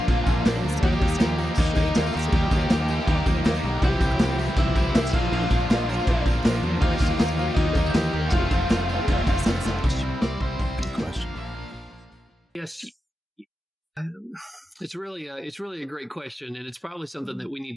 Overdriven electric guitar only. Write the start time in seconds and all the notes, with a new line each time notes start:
0.08 F3 A#3 D4
0.27 F3 A#3 D4
0.45 F3 A#3 D4
0.64 F3 A#3 D4
0.82 A#3 D#4 G4
1.02 A#3 D#4 G4
1.18 A#3 D#4 G4
1.38 A#3 D#4 G4
1.58 A#3 D#4 G4
1.76 A#3 D#4 G4
1.95 A#3 D#4 G4
2.14 A#3 D#4 G4
2.34 A#3 D#4 G4
2.53 A#3 D#4 G4
2.71 A#3 D#4 G4
2.90 A#3 D#4 G4
3.09 A#3 D#4 G4
3.26 A#3 D#4 G4
3.45 A#3 D#4 G4
3.64 A#3 D#4 G4
3.83 E3 C4 E4 G4
4.00 E3 C4 E4 G4
4.20 E3 C4 E4 G4
4.38 E3 C4 E4 G4
4.57 E3 C4 E4 G4
4.76 E3 C4 E4 G4
4.94 E3 C4 E4 G4
5.13 F3 A#3 D4 F4
5.31 F3 A#3 D4 F4
5.50 F3 A#3 D4 F4
5.70 F3 A#3 D4 F4
5.88 F3 A#3 D4 F4
6.08 F3 A#3 D4 F4
6.26 F3 A#3 D4 F4
6.45 F3 A#3 D4 F4
6.64 F3 A#3 D4 F4
6.82 D#3 A#3 D#4 G4
7.00 D#3 A#3 D#4 G4
7.19 D#3 A#3 D#4 G4
7.38 D#3 A#3 D#4 G4
7.57 D#3 A#3 D#4 G4
7.76 D#3 A#3 D#4 G4
7.95 D#3 A#3 D#4 G4
8.13 D#3 A#3 D#4 G4
8.33 A3 C4 F4
8.52 A3 C4 F4
8.71 A3 C4 F4
8.89 A3 C4 F4
9.10 A3 C4 F4
9.29 A3 C4 F4
9.47 A3 C4 F4
9.65 A3 C4 F4
9.84 G3 C4 E4
10.02 G3 C4 E4
10.21 G3 C4 E4
10.41 G3 C4 E4
10.59 G3 C4 E4
10.79 G3 C4 E4
10.98 G3 C4 E4
11.16 F3 A#3 D4
11.35 F3 A#3 D4
11.54 F3 A#3 D4
11.71 F3 A#3 D4
11.91 F3 A#3 D4
12.10 F3 A#3 D4
12.29 F3 A#3 D4
12.48 F3 A#3 D4
12.68 F3 A#3 D4